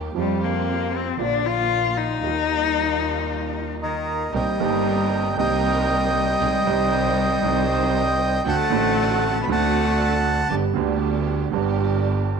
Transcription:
Already playing: D#2 D#3 G3 A#3 D#4 G4
0.14 F2 F3 G3 C4 F4 G4
0.19 G3 G4
0.44 A#3
0.96 C4
1.17 A#1 A#2 D3 F3 A#3 D4 F4
1.21 D4 F4
1.46 F4
1.97 D#4
2.20 D#2 D#3 G3 A#3 D#4 F4
3.82 D#3 A#4 D#5
4.32 C2 C3 D#3 G3 A#3 C4 D#4 G4 A#4 D#5 G5
4.58 G1 G2 D#3 A#3 C4 D#4 G4 A#4
5.36 C2 C3 D#3 G3 A#3 C4 D#4 G4 A#4 D#5 G5
6.40 C2 C3 D#3 G#3 C4 D#4 G#4
6.65 C2 C3 D#3 C4 D#4 C5
7.41 C2 C3 D#3 C4 D#4 C5
7.45 C5
8.45 D2 D3 A3 C4 D4 F#4 F#5 A5
8.70 A1 A2 D3 A3 C4 D4 F#4
9.43 B3 B5
9.47 D2 D3 A3 C4 D4 F#4
9.51 F#4 F#5 A5
10.49 G1 G2 D3 G3 B3 D4 G4
10.74 D2 D3 G3 B3 D4 G4
10.78 G4
11.51 G1 G2 D3 G3 B3 D4 G4
11.56 G4

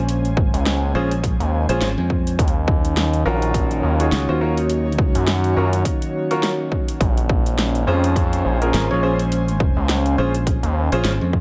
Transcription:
Already playing: A#1 G#3 A#3 C#4 C5 G#5
0.09 closed hi-hat
0.25 A1, closed hi-hat
0.37 kick
0.54 C#2, closed hi-hat
0.66 snare, closed hi-hat
0.95 A#1 C#4 F4 G#4 C5
1.11 closed hi-hat
1.24 kick, closed hi-hat
1.40 D#2, closed hi-hat
1.69 A#1 C#4 F4 G#4 C5, closed hi-hat
1.81 G#1, snare, closed hi-hat
1.98 F2
2.10 kick
2.27 closed hi-hat
2.39 D#2 D#3 F#3 A#3 C#4 D#4, kick, closed hi-hat
2.48 closed hi-hat
2.68 kick
2.85 closed hi-hat
2.97 snare, closed hi-hat
3.09 C#5
3.13 closed hi-hat
3.25 A#1 C#4 F4 F#4 A#4
3.42 closed hi-hat
3.53 F#4, kick, closed hi-hat
3.71 closed hi-hat
3.83 D#2
4.00 C#4 F4 F#4 G#4, closed hi-hat
4.12 C#2, snare, closed hi-hat
4.29 D#2 C#4 F4 F#4 C5
4.41 C#4 F4 F#4 A#4
4.57 closed hi-hat
4.70 closed hi-hat
4.88 D2
4.92 closed hi-hat
4.98 kick
5.15 F#2, closed hi-hat
5.27 snare, closed hi-hat
5.44 closed hi-hat
5.56 F#2 C#4 F4 F#4 A#4
5.73 closed hi-hat
5.85 kick, closed hi-hat
6.02 closed hi-hat
6.31 C#4 F4 F#4 A#4, closed hi-hat
6.43 snare, closed hi-hat
6.72 kick
6.88 closed hi-hat
7.01 A#1 G#3 C#4, kick, closed hi-hat
7.17 closed hi-hat
7.27 C5, kick
7.46 closed hi-hat
7.59 snare, closed hi-hat
7.70 G#5
7.75 closed hi-hat
7.87 F2 C#4 F4 G#4 C5
8.04 closed hi-hat
8.16 kick, closed hi-hat
8.33 closed hi-hat
8.45 A#1
8.62 C#4 F4 G#4 A#4, closed hi-hat
8.74 G#1, snare, closed hi-hat
8.91 A#1 C#4 F4 G#4 C#5
9.03 C#4 F4 G#4 C5
9.19 closed hi-hat
9.32 closed hi-hat
9.48 closed hi-hat
9.60 kick
9.77 C#2
9.89 snare, closed hi-hat
10.06 closed hi-hat
10.18 A#1 C#4 F4 G#4 C5
10.35 closed hi-hat
10.47 kick, closed hi-hat
10.63 D#2, closed hi-hat
10.92 A#1 C#4 F4 G#4 C5, closed hi-hat
11.04 G#1, snare, closed hi-hat
11.21 F2
11.33 kick

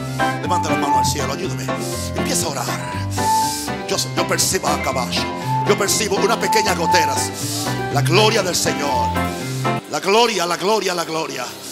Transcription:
Already playing: C2 C3
0.08 F5
0.18 E3 G3 C4 E4 C5 G5
0.31 C4 E4 G#5
0.42 G1 G2 A5
0.56 D6
0.68 D3 G3 A3 D4 G4 D5 G5
0.81 D4 G4 A5
0.93 F1 F2
1.18 F3 A3 C4 F4 G5
1.43 C2 C3 F5
1.68 F3 A3 C4 F4 D5
1.80 C4 F4
1.92 F1 F2 C5
2.16 F3 A3 C4 F4
2.43 C2 E2
2.67 F2 A3 C4 F4
2.80 B5
2.92 G1 G2
3.16 D3 G3 B3 D4 G4 A5
3.42 D2 D3 G5
3.67 D3 G3 B3 D4 G4 D5
3.80 B3 G4
3.91 C2 C3 C5
4.17 C2 E3 G3 C4 E4
4.42 D2 G2
4.66 E2 E3 G3 C4 E4
4.80 C4 E4 C6
4.91 F2
5.16 F3 A3 C4 F4 B5
5.29 C4 F4
5.40 C2 C3 A5
5.65 F3 A3 C4 F4 F5
5.79 C4 F4 C6
5.91 F2
6.16 D2 F3 A3 C4 F4 B5
6.40 E2 A5
6.65 F2 A3 C4 F4 F5
6.79 A5
6.90 G2
7.15 D3 G3 B3 D4 G4 G5
7.28 B3 G4 E5
7.40 A1 D3 D5
7.55 E5
7.65 B1 D3 G3 B3 D4 G4 D5
7.78 B3 G4 G5
7.90 C2 C3
8.15 E3 G3 C4 E4
8.40 D2 G2
8.66 E2 E3 G3 C4 E4
8.79 A5
8.90 F2
9.14 F3 A3 C4 F4 C5 G5 A5
9.28 C4 F4
9.40 C2 C3 F5
9.64 F3 A3 C4 F4 C5 D5 A5

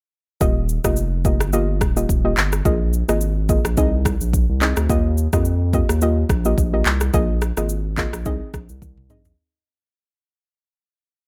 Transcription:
0.41 D#1 A#3 F4 G4 D#5, kick, shaker
0.69 shaker
0.84 F1 A#3 F4 G4 D#5, kick, cross-stick, shaker
0.96 shaker
1.25 A#3 F4 G4 D#5, kick, shaker
1.40 G1, cross-stick, shaker
1.53 A#3 F4 G4 D#5, shaker
1.81 D#1, kick, cross-stick, shaker
1.96 A#3 F4 G4 D#5, shaker
2.09 D#1, kick, shaker
2.24 A#3 F4 G4 D#5
2.37 G1, clap, shaker
2.52 cross-stick, shaker
2.65 A#1 A#3 F4 G#4 D#5, kick, shaker
2.93 shaker
3.08 G#1 A#3 F4 G#4 D#5, cross-stick, shaker
3.21 shaker
3.49 A#3 F4 G#4 D#5, kick, shaker
3.65 A#1, cross-stick, shaker
3.77 C2 C4 D#4 G#4 D#5, kick, shaker
4.05 kick, cross-stick, shaker
4.21 A#1, shaker
4.33 kick, shaker
4.49 C2
4.61 C4 D#4 G#4 D#5, clap, shaker
4.77 D2, cross-stick, shaker
4.89 D#2 A#3 F4 G4 D#5, kick, shaker
5.18 shaker
5.33 F2 A#3 F4 G4 D#5, kick, cross-stick, shaker
5.45 shaker
5.73 A#3 F4 G4 D#5, kick, shaker
5.89 D#2, cross-stick, shaker
6.01 A#3 F4 G4 D#5, shaker
6.29 A#1, kick, cross-stick, shaker
6.45 A#3 F4 G4 D#5, shaker
6.58 A#1, kick, shaker
6.73 A#3 F4 G4 D#5
6.86 C2, clap, shaker
7.01 cross-stick, shaker
7.13 A#1 A#3 F4 G#4 D#5, kick, shaker
7.42 cross-stick, shaker
7.57 G#1 A#3 F4 G#4 D#5, cross-stick, shaker
7.69 shaker
7.97 A#3 F4 G#4 D#5, kick, clap, shaker
8.13 A#1, cross-stick, shaker
8.25 C2 C4 D#4 G#4 D#5, kick, shaker
8.54 A#1, kick, cross-stick, shaker
8.69 C2, shaker
8.82 C2, kick, high tom, shaker
8.98 mid tom
9.10 A#1 C4 D#4 G#4 D#5, mid tom, shaker
9.25 floor tom, shaker

